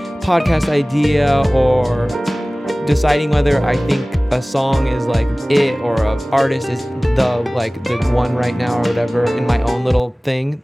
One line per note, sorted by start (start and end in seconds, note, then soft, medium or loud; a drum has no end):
0.00 1.42 G3 loud
0.00 4.70 G3 medium
0.00 4.70 A#3 medium
0.00 1.43 D4 medium
0.00 1.44 F4 loud
0.00 4.70 F4 medium
0.00 1.46 A4 medium
0.00 2.14 A#4 loud
0.00 0.34 D5 loud
0.05 closed hi-hat soft
0.21 closed hi-hat medium
0.21 shaker soft
0.40 0.47 D#5 medium
0.46 0.61 A#1 medium
0.46 1.00 D5 loud
0.46 kick medium
0.46 closed hi-hat soft
0.61 snare loud
0.61 closed hi-hat medium
0.61 shaker medium
1.03 1.41 G#1 medium
1.03 1.44 A#4 medium
1.03 closed hi-hat medium
1.03 shaker soft
1.27 closed hi-hat soft
1.27 shaker soft
1.42 1.82 G1 medium
1.42 1.91 G3 medium
1.42 1.91 D4 medium
1.42 1.92 F4 medium
1.42 2.23 A4 medium
1.42 1.93 A4 medium
1.42 kick loud
1.42 closed hi-hat medium
1.42 shaker medium
1.47 1.93 C5 loud
1.84 2.07 A1 medium
1.84 closed hi-hat medium
1.84 shaker soft
2.08 2.55 G3 medium
2.08 2.56 D4 medium
2.08 2.56 F4 medium
2.08 closed hi-hat soft
2.08 shaker soft
2.12 2.57 A4 medium
2.12 2.58 A#4 loud
2.25 snare loud
2.25 closed hi-hat medium
2.25 shaker medium
2.64 3.32 G3 medium
2.64 3.33 D4 medium
2.64 3.33 F4 medium
2.64 shaker soft
2.69 3.34 G4 medium
2.69 3.09 A#4 loud
2.69 3.35 A#4 medium
2.69 closed hi-hat medium
2.90 kick loud
2.90 closed hi-hat soft
2.90 shaker soft
3.08 4.29 A#4 loud
3.08 closed hi-hat medium
3.08 shaker medium
3.33 kick medium
3.33 closed hi-hat soft
3.49 3.88 A#1 medium
3.49 4.45 G3 medium
3.49 4.46 D4 medium
3.49 4.46 F4 medium
3.49 closed hi-hat medium
3.49 shaker soft
3.53 4.47 A#4 medium
3.53 3.60 B4 medium
3.61 4.51 C5 medium
3.74 snare soft
3.74 closed hi-hat soft
3.89 snare loud
3.89 closed hi-hat medium
3.89 shaker medium
4.14 kick medium
4.31 closed hi-hat medium
4.31 shaker soft
4.56 closed hi-hat soft
4.56 shaker soft
4.70 5.20 C3 loud
4.70 7.99 C3 medium
4.70 7.99 D#3 medium
4.70 7.99 A#3 medium
4.70 5.20 C4 medium
4.70 5.21 D4 loud
4.70 kick loud
4.70 closed hi-hat medium
4.75 5.22 D#4 loud
4.75 5.22 A#4 loud
4.75 shaker medium
5.14 kick loud
5.14 closed hi-hat medium
5.14 shaker soft
5.37 5.83 C3 medium
5.37 5.84 C4 medium
5.37 5.85 D4 medium
5.37 closed hi-hat soft
5.37 shaker medium
5.41 5.86 D#4 medium
5.41 5.86 G4 medium
5.55 snare loud
5.55 closed hi-hat medium
5.55 shaker medium
5.60 6.42 C5 medium
5.94 7.20 C3 medium
5.94 7.21 C4 medium
5.94 7.22 D4 medium
5.94 kick medium
5.94 closed hi-hat medium
5.94 shaker soft
5.98 7.22 D#4 medium
5.98 6.05 A4 medium
6.06 7.26 A#4 medium
6.19 closed hi-hat soft
6.19 shaker soft
6.38 6.64 A#4 loud
6.38 closed hi-hat medium
6.38 shaker medium
6.61 7.04 G4 medium
6.61 closed hi-hat soft
6.79 closed hi-hat medium
6.79 shaker soft
7.02 7.45 A4 medium
7.02 kick medium
7.02 closed hi-hat soft
7.19 snare loud
7.19 closed hi-hat medium
7.19 shaker medium
7.46 7.57 G4 medium
7.60 closed hi-hat medium
7.60 shaker soft
7.85 8.88 D5 loud
7.85 closed hi-hat soft
7.85 shaker soft
7.99 8.48 A#2 loud
7.99 9.65 F3 medium
7.99 8.49 A#3 medium
7.99 9.65 A#3 medium
7.99 8.50 C4 medium
7.99 9.65 D4 medium
7.99 kick loud
7.99 closed hi-hat medium
8.03 8.50 D4 medium
8.03 8.51 A4 loud
8.03 shaker medium
8.25 closed hi-hat soft
8.43 closed hi-hat medium
8.43 shaker soft
8.67 9.13 A#2 medium
8.67 9.13 A#3 medium
8.67 9.14 C4 medium
8.67 9.15 D4 medium
8.67 closed hi-hat soft
8.67 shaker medium
8.72 9.15 A4 medium
8.84 9.26 A#4 medium
8.84 snare loud
8.84 closed hi-hat medium
8.84 shaker medium
9.08 closed hi-hat soft
9.23 9.65 A#2 medium
9.23 9.66 A#3 medium
9.23 9.67 C4 medium
9.23 9.67 D4 medium
9.23 9.68 A4 medium
9.23 closed hi-hat medium
9.27 9.68 A4 loud
9.27 shaker soft
9.49 kick medium
9.49 closed hi-hat soft
9.49 shaker soft
9.67 10.00 G3 medium
9.67 10.00 A#3 medium
9.67 10.00 F4 medium
9.67 10.00 G4 medium
9.67 closed hi-hat medium
9.67 shaker medium
9.91 kick medium
9.91 closed hi-hat soft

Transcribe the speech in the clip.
podcast idea or deciding whether I think a song is like it or a artist is the like the one right now or whatever in my own little thing.